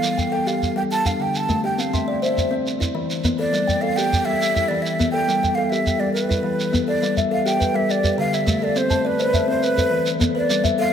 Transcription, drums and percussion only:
0.03 shekere
0.19 shekere
0.47 shekere
0.63 shekere
0.92 shekere
1.06 shekere
1.35 shekere
1.49 shekere
1.79 shekere
1.94 shekere
2.23 shekere
2.38 shekere
2.67 shekere
2.81 shekere
3.10 shekere
3.24 shekere
3.54 shekere
3.69 shekere
3.98 shekere
4.13 shekere
4.42 shekere
4.56 shekere
4.86 shekere
5.00 shekere
5.29 shekere
5.44 shekere
5.73 shekere
5.87 shekere
6.16 shekere
6.31 shekere
6.60 shekere
6.74 shekere
7.03 shekere
7.17 shekere
7.47 shekere
7.61 shekere
7.90 shekere
8.04 shekere
8.33 shekere
8.47 shekere
8.76 shekere
8.91 shekere
9.19 shekere
9.34 shekere
9.63 shekere
9.78 shekere
10.06 shekere
10.21 shekere
10.50 shekere
10.65 shekere

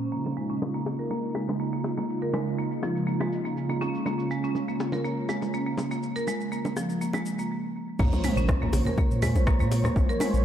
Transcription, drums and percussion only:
0.01 shaker
0.13 shaker
0.26 low bongo, shaker
0.37 shaker
0.50 shaker
0.62 low bongo, shaker
0.75 shaker
0.86 high bongo, shaker
1.00 shaker
1.10 low bongo, shaker
1.35 high bongo, shaker
1.49 low bongo, shaker
1.60 shaker
1.84 high bongo, shaker
1.98 low bongo, shaker
2.10 shaker
2.23 shaker
2.34 low bongo, shaker
2.47 shaker
2.59 shaker
2.72 shaker
2.83 high bongo, low bongo, shaker
2.97 shaker
3.08 shaker
3.20 high bongo, low bongo, shaker
3.32 shaker
3.46 shaker
3.57 shaker
3.69 low bongo, shaker
3.82 high bongo, shaker
3.95 shaker
4.06 low bongo, shaker
4.19 shaker
4.31 shaker
4.44 shaker
4.55 low bongo, shaker
4.69 shaker
4.80 high bongo, shaker
4.92 low bongo, shaker
5.05 shaker
5.29 high bongo, shaker
5.42 low bongo, shaker
5.54 shaker
5.77 high bongo, low bongo, shaker
5.91 shaker
6.03 shaker
6.16 shaker
6.27 low bongo, shaker
6.41 shaker
6.52 shaker
6.65 low bongo, shaker
6.76 high bongo, shaker
6.90 shaker
7.01 shaker
7.13 high bongo, low bongo, shaker
7.26 shaker
7.39 shaker
7.99 kick, mid tom, crash, muted conga, shaker
8.12 low bongo, shaker
8.24 open hi-hat, mid tom, shaker
8.37 muted conga, high conga, shaker
8.49 kick, cross-stick, low bongo, shaker
8.63 low conga
8.73 open hi-hat, high bongo, high conga, shaker
8.85 muted conga, high conga, low conga, shaker
8.98 kick, low bongo, high conga, shaker
9.11 shaker
9.22 open hi-hat, high bongo, muted conga, high conga, low conga, shaker
9.36 low bongo, shaker
9.47 kick, cross-stick, shaker
9.59 muted conga, shaker
9.71 open hi-hat, high bongo, shaker
9.84 cross-stick, low bongo, low conga, shaker
9.96 kick, mid tom, muted conga, shaker
10.09 shaker
10.20 open hi-hat, mid tom, low bongo, shaker
10.34 muted conga, shaker

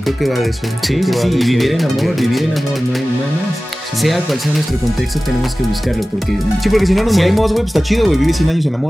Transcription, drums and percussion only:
0.06 kick, snare, closed hi-hat
0.25 closed hi-hat
0.36 closed hi-hat
0.45 kick, closed hi-hat
0.64 snare, closed hi-hat
0.67 closed hi-hat
0.70 closed hi-hat
0.83 kick, snare, closed hi-hat
1.03 closed hi-hat
1.13 snare, closed hi-hat
1.22 kick, closed hi-hat
1.32 closed hi-hat
1.41 snare, closed hi-hat
1.60 kick, snare, closed hi-hat
1.79 snare, closed hi-hat
1.90 closed hi-hat
1.99 kick, snare, closed hi-hat
2.18 snare, closed hi-hat
2.21 closed hi-hat
2.24 closed hi-hat
2.37 kick, snare, closed hi-hat
2.56 snare, closed hi-hat
2.67 closed hi-hat
2.76 kick, snare, closed hi-hat
2.86 closed hi-hat
2.95 snare, closed hi-hat
4.29 snare
4.42 snare
4.55 snare
4.68 kick, closed hi-hat, crash
4.87 closed hi-hat
4.97 kick
5.06 closed hi-hat
5.17 closed hi-hat
5.21 closed hi-hat
5.26 closed hi-hat
5.45 clap, closed hi-hat
5.64 closed hi-hat
5.83 kick, closed hi-hat
5.93 closed hi-hat
6.02 closed hi-hat
6.22 kick, closed hi-hat
6.41 closed hi-hat
6.60 closed hi-hat
6.70 closed hi-hat
6.75 closed hi-hat
6.79 kick, closed hi-hat
6.99 clap, closed hi-hat
7.18 closed hi-hat
7.37 kick, closed hi-hat
7.47 closed hi-hat
7.56 kick, closed hi-hat
7.76 kick, closed hi-hat
7.95 closed hi-hat
8.05 kick
8.14 closed hi-hat
8.24 closed hi-hat
8.29 closed hi-hat
8.33 closed hi-hat

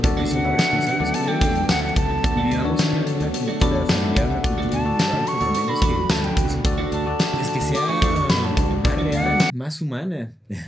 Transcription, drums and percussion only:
0.04 kick, closed hi-hat
0.31 closed hi-hat
0.59 snare, closed hi-hat, tambourine
0.87 closed hi-hat
1.14 closed hi-hat
1.41 kick, closed hi-hat
1.55 closed hi-hat
1.69 snare, closed hi-hat, tambourine
1.96 kick, closed hi-hat
2.24 kick, closed hi-hat
2.51 closed hi-hat
2.79 snare, closed hi-hat, tambourine
3.07 closed hi-hat
3.20 closed hi-hat
3.34 closed hi-hat
3.62 kick, closed hi-hat
3.89 snare, closed hi-hat, tambourine
4.17 kick, closed hi-hat
4.44 kick, closed hi-hat
4.72 closed hi-hat
4.99 snare, closed hi-hat, tambourine
5.27 closed hi-hat
5.41 closed hi-hat
5.54 closed hi-hat
5.82 kick, closed hi-hat
6.09 snare, closed hi-hat, tambourine
6.37 kick, closed hi-hat
6.65 kick, closed hi-hat
6.92 closed hi-hat
7.19 snare, closed hi-hat, tambourine
7.47 closed hi-hat
7.61 closed hi-hat
7.75 closed hi-hat
8.02 kick, closed hi-hat
8.16 closed hi-hat
8.29 snare, closed hi-hat, tambourine
8.57 kick, closed hi-hat
8.85 kick, closed hi-hat
9.12 closed hi-hat
9.40 snare, closed hi-hat, tambourine

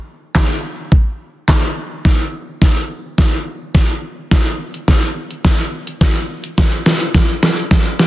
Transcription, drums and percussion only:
0.35 kick, snare, clap
0.92 kick
1.48 kick, snare, clap
2.05 kick, snare
2.62 kick, snare
3.18 kick, snare
3.75 kick, snare
4.31 kick, snare, closed hi-hat
4.46 closed hi-hat
4.74 closed hi-hat
4.88 kick, snare, closed hi-hat
5.02 closed hi-hat
5.31 closed hi-hat
5.45 kick, snare, closed hi-hat
5.59 closed hi-hat
5.87 closed hi-hat
6.01 kick, snare, closed hi-hat
6.16 closed hi-hat
6.44 closed hi-hat
6.58 kick, snare, closed hi-hat, shaker
6.72 closed hi-hat, shaker
6.86 snare, open hi-hat, shaker
7.00 closed hi-hat, shaker
7.14 kick, snare, closed hi-hat, shaker
7.29 closed hi-hat, shaker
7.43 snare, open hi-hat, shaker
7.57 closed hi-hat, shaker
7.71 kick, snare, closed hi-hat, shaker
7.85 closed hi-hat, shaker
7.99 snare, open hi-hat, shaker

